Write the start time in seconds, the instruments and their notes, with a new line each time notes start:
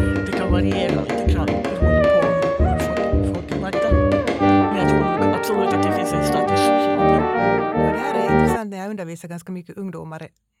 Already playing: tuba G2
0.00 flugelhorn A#4
0.06 davul high
0.16 davul high
0.25 davul high
0.33 euphonium G3 A#3, davul high
0.48 tuba G2, davul low
0.60 davul high
0.71 euphonium G3 A#3, davul high
0.81 davul high
0.88 tuba D2, davul high
1.09 euphonium G3 A#3, davul high
1.27 tuba G2, davul low
1.38 davul high
1.46 euphonium G3 A#3, davul high
1.57 davul high
1.63 flugelhorn C#5, davul high
1.80 tuba D#2, flugelhorn D#5, davul low
1.94 davul high
2.01 flugelhorn D5, davul high
2.13 davul high
2.20 tuba A#1, flugelhorn C#5, davul high
2.42 davul high
2.58 tuba D#2, flugelhorn D#5, davul low
2.65 flugelhorn F#5
2.70 flugelhorn D#5, davul high
2.80 davul high
2.88 davul high
2.95 euphonium G3 A#3, davul high
3.11 tuba G2, davul low
3.24 davul high
3.35 davul high
3.43 davul high
3.49 tuba D2, davul high
3.62 davul high
3.73 flugelhorn D5, davul high
3.82 davul high
3.89 tuba G2, flugelhorn C#5, davul low
4.01 davul high
4.12 flugelhorn D5, davul high
4.19 davul high
4.24 euphonium G3 A#3, davul high
4.36 flugelhorn G4, davul high
4.41 tuba G2, euphonium G3 A#3, flugelhorn D4
4.61 flugelhorn F#4 G4 A4
4.67 flugelhorn D#4 A4
4.72 flugelhorn F#4
4.77 euphonium G3 A#3, flugelhorn G4 A#4
4.81 tuba D2
5.00 flugelhorn D#4 G4
5.17 tuba G2, euphonium G3 A#3, flugelhorn D4 A4
5.33 flugelhorn A4 A#4 C#5
5.38 flugelhorn G4
5.52 euphonium G3 A#3, flugelhorn F#4 A4
5.65 flugelhorn G4
5.70 tuba G2, flugelhorn D4 F#4
5.76 flugelhorn D4 G4
5.83 flugelhorn D#4
5.89 euphonium G3 A#3, flugelhorn F#4
5.95 flugelhorn D4
6.04 flugelhorn G4
6.09 tuba D2, flugelhorn D4
6.27 euphonium G3 A#3, flugelhorn F#4
6.33 flugelhorn D4
6.46 tuba G2, flugelhorn D4 G4
6.64 euphonium G3 A#3
6.96 tuba D#2, euphonium G3 A#3, flugelhorn G4
7.00 flugelhorn D#4
7.18 flugelhorn F#4 A4
7.33 tuba A#1, euphonium G3 A#3, flugelhorn A#4
7.38 flugelhorn G4
7.59 flugelhorn D#4 G4
7.72 tuba D#2, euphonium A#3, flugelhorn D#4 A4
7.77 euphonium G3
7.92 flugelhorn A#4
7.98 flugelhorn G4
8.09 euphonium G3 A#3, flugelhorn A4
8.14 flugelhorn F#4
8.25 tuba D#2, flugelhorn G4 A#4
8.47 euphonium G3 A#3, flugelhorn F#4 A4